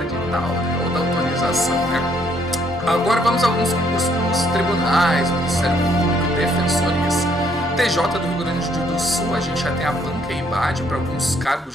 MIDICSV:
0, 0, Header, 1, 8, 480
1, 0, Start_track
1, 0, Key_signature, -1, "major"
1, 0, Tempo, 894188
1, 53, Time_signature, 6, 3, 24, 8
1, 1013, Tempo, 920245
1, 3413, Tempo, 955414
1, 3893, Tempo, 1001669
1, 5811, End_track
2, 0, Start_track
2, 0, Title_t, "Violin section"
2, 0, Program_c, 0, 48
2, 47, Note_on_c, 0, 77, 94
2, 1467, Note_off_c, 0, 77, 0
2, 1483, Note_on_c, 0, 77, 99
2, 4345, Note_off_c, 0, 77, 0
2, 4362, Note_on_c, 0, 77, 77
2, 5690, Note_off_c, 0, 77, 0
2, 5811, End_track
3, 0, Start_track
3, 0, Title_t, "Harp"
3, 0, Program_c, 1, 46
3, 0, Note_on_c, 1, 50, 71
3, 0, Note_on_c, 1, 58, 62
3, 0, Note_on_c, 1, 62, 62
3, 0, Note_on_c, 1, 65, 65
3, 0, Note_on_c, 1, 70, 61
3, 0, Note_on_c, 1, 77, 67
3, 0, Note_on_c, 1, 82, 64
3, 56, Note_on_c, 1, 53, 79
3, 71, Note_off_c, 1, 70, 0
3, 72, Note_off_c, 1, 50, 0
3, 72, Note_off_c, 1, 58, 0
3, 73, Note_off_c, 1, 62, 0
3, 74, Note_off_c, 1, 82, 0
3, 176, Note_on_c, 1, 60, 67
3, 288, Note_off_c, 1, 65, 0
3, 294, Note_on_c, 1, 65, 66
3, 414, Note_on_c, 1, 69, 61
3, 535, Note_on_c, 1, 72, 78
3, 652, Note_off_c, 1, 77, 0
3, 658, Note_on_c, 1, 77, 78
3, 776, Note_on_c, 1, 81, 71
3, 897, Note_on_c, 1, 84, 75
3, 1011, Note_off_c, 1, 81, 0
3, 1017, Note_on_c, 1, 81, 82
3, 1131, Note_off_c, 1, 72, 0
3, 1138, Note_on_c, 1, 72, 65
3, 1250, Note_off_c, 1, 69, 0
3, 1256, Note_on_c, 1, 69, 79
3, 1369, Note_off_c, 1, 65, 0
3, 1375, Note_on_c, 1, 65, 70
3, 1489, Note_off_c, 1, 53, 0
3, 1495, Note_on_c, 1, 53, 89
3, 1606, Note_off_c, 1, 60, 0
3, 1612, Note_on_c, 1, 60, 76
3, 1725, Note_off_c, 1, 65, 0
3, 1731, Note_on_c, 1, 65, 70
3, 1845, Note_off_c, 1, 69, 0
3, 1852, Note_on_c, 1, 69, 68
3, 1962, Note_off_c, 1, 72, 0
3, 1968, Note_on_c, 1, 72, 77
3, 2083, Note_off_c, 1, 77, 0
3, 2090, Note_on_c, 1, 77, 78
3, 2203, Note_off_c, 1, 81, 0
3, 2209, Note_on_c, 1, 81, 78
3, 2322, Note_off_c, 1, 84, 0
3, 2328, Note_on_c, 1, 84, 81
3, 2442, Note_off_c, 1, 81, 0
3, 2448, Note_on_c, 1, 81, 76
3, 2560, Note_off_c, 1, 72, 0
3, 2567, Note_on_c, 1, 72, 73
3, 2678, Note_off_c, 1, 69, 0
3, 2685, Note_on_c, 1, 69, 76
3, 2800, Note_off_c, 1, 65, 0
3, 2806, Note_on_c, 1, 65, 68
3, 2920, Note_off_c, 1, 53, 0
3, 2926, Note_on_c, 1, 53, 92
3, 2943, Note_off_c, 1, 60, 0
3, 2943, Note_off_c, 1, 72, 0
3, 2943, Note_off_c, 1, 84, 0
3, 3048, Note_on_c, 1, 62, 76
3, 3162, Note_off_c, 1, 65, 0
3, 3168, Note_on_c, 1, 65, 66
3, 3285, Note_off_c, 1, 69, 0
3, 3291, Note_on_c, 1, 69, 63
3, 3415, Note_on_c, 1, 74, 69
3, 3529, Note_off_c, 1, 77, 0
3, 3535, Note_on_c, 1, 77, 69
3, 3645, Note_off_c, 1, 81, 0
3, 3651, Note_on_c, 1, 81, 73
3, 3772, Note_on_c, 1, 86, 65
3, 3885, Note_off_c, 1, 81, 0
3, 3891, Note_on_c, 1, 81, 71
3, 4002, Note_off_c, 1, 74, 0
3, 4008, Note_on_c, 1, 74, 58
3, 4123, Note_off_c, 1, 69, 0
3, 4128, Note_on_c, 1, 69, 62
3, 4240, Note_off_c, 1, 65, 0
3, 4246, Note_on_c, 1, 65, 55
3, 4361, Note_off_c, 1, 53, 0
3, 4366, Note_on_c, 1, 53, 66
3, 4386, Note_off_c, 1, 74, 0
3, 4388, Note_off_c, 1, 86, 0
3, 4389, Note_off_c, 1, 62, 0
3, 4485, Note_on_c, 1, 60, 58
3, 4599, Note_off_c, 1, 65, 0
3, 4605, Note_on_c, 1, 65, 52
3, 4717, Note_off_c, 1, 69, 0
3, 4723, Note_on_c, 1, 69, 51
3, 4844, Note_on_c, 1, 72, 56
3, 4960, Note_off_c, 1, 77, 0
3, 4966, Note_on_c, 1, 77, 56
3, 5082, Note_off_c, 1, 81, 0
3, 5087, Note_on_c, 1, 81, 56
3, 5208, Note_on_c, 1, 84, 54
3, 5326, Note_off_c, 1, 81, 0
3, 5332, Note_on_c, 1, 81, 59
3, 5447, Note_off_c, 1, 72, 0
3, 5452, Note_on_c, 1, 72, 49
3, 5569, Note_off_c, 1, 69, 0
3, 5574, Note_on_c, 1, 69, 52
3, 5690, Note_off_c, 1, 65, 0
3, 5695, Note_on_c, 1, 65, 51
3, 5805, Note_off_c, 1, 53, 0
3, 5811, Note_off_c, 1, 60, 0
3, 5811, Note_off_c, 1, 65, 0
3, 5811, Note_off_c, 1, 69, 0
3, 5811, Note_off_c, 1, 72, 0
3, 5811, Note_off_c, 1, 77, 0
3, 5811, Note_off_c, 1, 81, 0
3, 5811, Note_off_c, 1, 84, 0
3, 5811, End_track
4, 0, Start_track
4, 0, Title_t, "Violin section"
4, 0, Program_c, 2, 48
4, 52, Note_on_c, 2, 57, 83
4, 163, Note_off_c, 2, 57, 0
4, 174, Note_on_c, 2, 60, 76
4, 289, Note_on_c, 2, 65, 79
4, 292, Note_off_c, 2, 60, 0
4, 409, Note_off_c, 2, 65, 0
4, 410, Note_on_c, 2, 69, 74
4, 530, Note_off_c, 2, 69, 0
4, 531, Note_on_c, 2, 65, 83
4, 651, Note_off_c, 2, 65, 0
4, 651, Note_on_c, 2, 60, 79
4, 770, Note_on_c, 2, 57, 76
4, 771, Note_off_c, 2, 60, 0
4, 888, Note_on_c, 2, 60, 80
4, 891, Note_off_c, 2, 57, 0
4, 1012, Note_off_c, 2, 60, 0
4, 1017, Note_on_c, 2, 65, 77
4, 1134, Note_off_c, 2, 65, 0
4, 1138, Note_on_c, 2, 69, 71
4, 1255, Note_off_c, 2, 69, 0
4, 1256, Note_on_c, 2, 65, 79
4, 1373, Note_off_c, 2, 65, 0
4, 1376, Note_on_c, 2, 60, 75
4, 1493, Note_off_c, 2, 60, 0
4, 1498, Note_on_c, 2, 57, 94
4, 1605, Note_off_c, 2, 57, 0
4, 1617, Note_on_c, 2, 60, 85
4, 1731, Note_off_c, 2, 60, 0
4, 1736, Note_on_c, 2, 65, 92
4, 1850, Note_off_c, 2, 65, 0
4, 1857, Note_on_c, 2, 69, 81
4, 1971, Note_off_c, 2, 69, 0
4, 1975, Note_on_c, 2, 65, 85
4, 2090, Note_off_c, 2, 65, 0
4, 2090, Note_on_c, 2, 60, 87
4, 2208, Note_off_c, 2, 60, 0
4, 2215, Note_on_c, 2, 57, 87
4, 2330, Note_off_c, 2, 57, 0
4, 2333, Note_on_c, 2, 60, 78
4, 2448, Note_off_c, 2, 60, 0
4, 2451, Note_on_c, 2, 65, 81
4, 2565, Note_on_c, 2, 69, 77
4, 2567, Note_off_c, 2, 65, 0
4, 2681, Note_on_c, 2, 65, 82
4, 2683, Note_off_c, 2, 69, 0
4, 2801, Note_off_c, 2, 65, 0
4, 2803, Note_on_c, 2, 60, 76
4, 2923, Note_off_c, 2, 60, 0
4, 2926, Note_on_c, 2, 57, 90
4, 3037, Note_off_c, 2, 57, 0
4, 3047, Note_on_c, 2, 62, 78
4, 3167, Note_off_c, 2, 62, 0
4, 3172, Note_on_c, 2, 65, 88
4, 3291, Note_on_c, 2, 69, 78
4, 3292, Note_off_c, 2, 65, 0
4, 3412, Note_on_c, 2, 65, 79
4, 3413, Note_off_c, 2, 69, 0
4, 3531, Note_off_c, 2, 65, 0
4, 3531, Note_on_c, 2, 62, 78
4, 3647, Note_on_c, 2, 57, 70
4, 3650, Note_off_c, 2, 62, 0
4, 3767, Note_on_c, 2, 62, 73
4, 3769, Note_off_c, 2, 57, 0
4, 3890, Note_off_c, 2, 62, 0
4, 3893, Note_on_c, 2, 65, 70
4, 4006, Note_on_c, 2, 69, 61
4, 4010, Note_off_c, 2, 65, 0
4, 4123, Note_on_c, 2, 65, 69
4, 4127, Note_off_c, 2, 69, 0
4, 4242, Note_on_c, 2, 62, 62
4, 4245, Note_off_c, 2, 65, 0
4, 4362, Note_on_c, 2, 57, 72
4, 4365, Note_off_c, 2, 62, 0
4, 4476, Note_off_c, 2, 57, 0
4, 4478, Note_on_c, 2, 60, 64
4, 4600, Note_on_c, 2, 65, 65
4, 4602, Note_off_c, 2, 60, 0
4, 4723, Note_off_c, 2, 65, 0
4, 4725, Note_on_c, 2, 69, 60
4, 4840, Note_on_c, 2, 65, 68
4, 4846, Note_off_c, 2, 69, 0
4, 4964, Note_off_c, 2, 65, 0
4, 4966, Note_on_c, 2, 60, 64
4, 5086, Note_on_c, 2, 57, 58
4, 5088, Note_off_c, 2, 60, 0
4, 5206, Note_on_c, 2, 60, 59
4, 5208, Note_off_c, 2, 57, 0
4, 5328, Note_on_c, 2, 65, 56
4, 5330, Note_off_c, 2, 60, 0
4, 5449, Note_on_c, 2, 69, 50
4, 5452, Note_off_c, 2, 65, 0
4, 5571, Note_on_c, 2, 65, 53
4, 5573, Note_off_c, 2, 69, 0
4, 5689, Note_on_c, 2, 60, 55
4, 5693, Note_off_c, 2, 65, 0
4, 5809, Note_off_c, 2, 60, 0
4, 5811, End_track
5, 0, Start_track
5, 0, Title_t, "Viola section"
5, 0, Program_c, 3, 48
5, 52, Note_on_c, 3, 60, 84
5, 1469, Note_off_c, 3, 60, 0
5, 1491, Note_on_c, 3, 60, 86
5, 2902, Note_off_c, 3, 60, 0
5, 2924, Note_on_c, 3, 62, 91
5, 4349, Note_off_c, 3, 62, 0
5, 4372, Note_on_c, 3, 60, 67
5, 5695, Note_off_c, 3, 60, 0
5, 5811, End_track
6, 0, Start_track
6, 0, Title_t, "Cello section"
6, 0, Program_c, 4, 48
6, 49, Note_on_c, 4, 41, 91
6, 1468, Note_off_c, 4, 41, 0
6, 1491, Note_on_c, 4, 41, 104
6, 4349, Note_off_c, 4, 41, 0
6, 4368, Note_on_c, 4, 41, 80
6, 5693, Note_off_c, 4, 41, 0
6, 5811, End_track
7, 0, Start_track
7, 0, Title_t, "Timpani"
7, 0, Program_c, 5, 47
7, 2920, Note_on_c, 5, 41, 100
7, 3629, Note_off_c, 5, 41, 0
7, 4367, Note_on_c, 5, 41, 41
7, 4399, Note_off_c, 5, 41, 0
7, 4445, Note_on_c, 5, 41, 42
7, 4481, Note_off_c, 5, 41, 0
7, 4488, Note_on_c, 5, 41, 41
7, 4515, Note_off_c, 5, 41, 0
7, 4521, Note_on_c, 5, 41, 45
7, 4557, Note_off_c, 5, 41, 0
7, 4565, Note_on_c, 5, 41, 44
7, 4596, Note_off_c, 5, 41, 0
7, 4602, Note_on_c, 5, 41, 44
7, 4635, Note_off_c, 5, 41, 0
7, 4641, Note_on_c, 5, 41, 44
7, 4675, Note_off_c, 5, 41, 0
7, 4681, Note_on_c, 5, 41, 47
7, 4712, Note_off_c, 5, 41, 0
7, 4718, Note_on_c, 5, 41, 46
7, 4752, Note_off_c, 5, 41, 0
7, 4758, Note_on_c, 5, 41, 53
7, 4790, Note_off_c, 5, 41, 0
7, 4796, Note_on_c, 5, 41, 53
7, 4826, Note_off_c, 5, 41, 0
7, 4831, Note_on_c, 5, 41, 54
7, 4865, Note_off_c, 5, 41, 0
7, 4871, Note_on_c, 5, 41, 51
7, 4907, Note_off_c, 5, 41, 0
7, 4915, Note_on_c, 5, 41, 57
7, 4948, Note_off_c, 5, 41, 0
7, 4953, Note_on_c, 5, 41, 59
7, 4981, Note_off_c, 5, 41, 0
7, 4987, Note_on_c, 5, 41, 65
7, 5022, Note_off_c, 5, 41, 0
7, 5027, Note_on_c, 5, 41, 63
7, 5060, Note_off_c, 5, 41, 0
7, 5065, Note_on_c, 5, 41, 69
7, 5102, Note_off_c, 5, 41, 0
7, 5106, Note_on_c, 5, 41, 66
7, 5137, Note_off_c, 5, 41, 0
7, 5142, Note_on_c, 5, 41, 70
7, 5175, Note_off_c, 5, 41, 0
7, 5181, Note_on_c, 5, 41, 70
7, 5216, Note_off_c, 5, 41, 0
7, 5222, Note_on_c, 5, 41, 71
7, 5253, Note_off_c, 5, 41, 0
7, 5259, Note_on_c, 5, 41, 76
7, 5293, Note_off_c, 5, 41, 0
7, 5299, Note_on_c, 5, 41, 76
7, 5331, Note_off_c, 5, 41, 0
7, 5337, Note_on_c, 5, 41, 82
7, 5374, Note_off_c, 5, 41, 0
7, 5380, Note_on_c, 5, 41, 85
7, 5410, Note_off_c, 5, 41, 0
7, 5416, Note_on_c, 5, 41, 86
7, 5451, Note_off_c, 5, 41, 0
7, 5457, Note_on_c, 5, 41, 91
7, 5489, Note_off_c, 5, 41, 0
7, 5495, Note_on_c, 5, 41, 94
7, 5528, Note_off_c, 5, 41, 0
7, 5534, Note_on_c, 5, 41, 98
7, 5569, Note_off_c, 5, 41, 0
7, 5575, Note_on_c, 5, 41, 101
7, 5610, Note_off_c, 5, 41, 0
7, 5616, Note_on_c, 5, 41, 91
7, 5644, Note_off_c, 5, 41, 0
7, 5650, Note_on_c, 5, 41, 97
7, 5687, Note_off_c, 5, 41, 0
7, 5693, Note_on_c, 5, 41, 93
7, 5724, Note_off_c, 5, 41, 0
7, 5730, Note_on_c, 5, 41, 108
7, 5765, Note_off_c, 5, 41, 0
7, 5771, Note_on_c, 5, 41, 97
7, 5804, Note_off_c, 5, 41, 0
7, 5811, End_track
8, 0, Start_track
8, 0, Title_t, "Double bass section"
8, 0, Program_c, 6, 48
8, 48, Note_on_c, 6, 29, 91
8, 1468, Note_off_c, 6, 29, 0
8, 1486, Note_on_c, 6, 29, 96
8, 4347, Note_off_c, 6, 29, 0
8, 4369, Note_on_c, 6, 29, 77
8, 5694, Note_off_c, 6, 29, 0
8, 5811, End_track
0, 0, End_of_file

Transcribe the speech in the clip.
edital, né? Ou da autorização, né? Agora vamos a alguns concursos dos tribunais, Ministério Público, defensorias. TJ do Rio Grande do Sul, a gente já tem a banca IBAD para alguns cargos